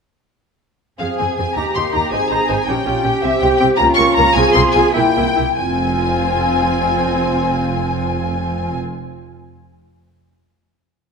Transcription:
0.99 F2 C4 G#4 F5
1.17 F2 C4 G#4 G#5
1.35 F2 G#5
1.39 C4 G#4
1.55 D#2 A#3 D#4 G4 A#5
1.75 D#2 D#4 G4 C6
1.93 D#2 D#4 G4 A#5
2.10 G#1 C4 D#4 G#4 C5 G#5
2.29 G#1 D#4 C5 A#5
2.48 G#1 D#4 C5 G#5
2.66 A#1 C#4 D#4 G4 G5
2.86 A#1 C#4 F4 G4
3.04 A#1 C#4 G4
3.22 C2 C4 G4 E5
3.40 C2 C4 G4 G5
3.58 C2 C4 G4 G5
3.76 C#2 A#3 C#4 F4 A#4 A#5
3.95 C#2 A#3 A#4 C#6
4.14 C#2 A#3 A#4 A#5
4.33 C2 C4 F4 G#4 G#5
4.53 C2 C4 F4 C6
4.72 C2 C4 F4 G#5
4.91 C2 A#3 E4 G5
4.96 A#3 E4 G5
5.16 C2 A#3 E4
5.36 C2 A#3 E4
5.56 F1 F2 C4 F4 G#5

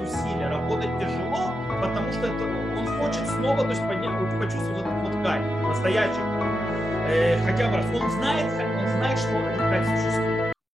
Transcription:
Already playing: D#2 D#3 F#3 B3 D#4 F#4 G#4 D#5 F#5
0.13 E1 E2 G#3 B3 E4 G#4 E5 G#5
0.42 B2
0.68 E4
0.94 F#4
1.19 E4
1.45 B2
1.70 A1 A2 A3 C#4 C#5 C#6
1.97 E3
2.25 E4
2.50 F#4
2.76 E4
2.87 D#5 D#6
3.01 E3
3.26 A2 E5 E6
3.53 A3
3.82 E4
4.06 F#4 C#5 C#6
4.33 E4
4.58 E3
4.85 G#1 G#2 G#3 B3 E4 G#4 E5 G#5
5.11 G#3
5.37 E4
5.64 F#4 B4 B5
5.91 E4
6.18 G#3
6.41 A1 A2 A3 F#4 C#5 C#6
6.45 A2
6.69 E3
6.93 F#4
7.19 F#3 G#4
7.45 F#4
7.73 E3
8.00 A2 A3 E4 A4 C5 E5 C6
8.28 E3
8.42 A3 E5
8.56 A4
8.81 A3 B4 E5
9.07 A4
9.21 A3 E5
9.33 E3
9.59 A2 A3 E5 E6
9.87 A3
9.99 A3 E5
10.13 A4
10.38 A3 B4 E5

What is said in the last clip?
усилия, работать тяжело, потому что это, он хочет снова то есть, поднять, почувствовать этот вот кайф, настоящий кайф. Э, хотя бы раз. Он знает, он знает, что этот кайф существует.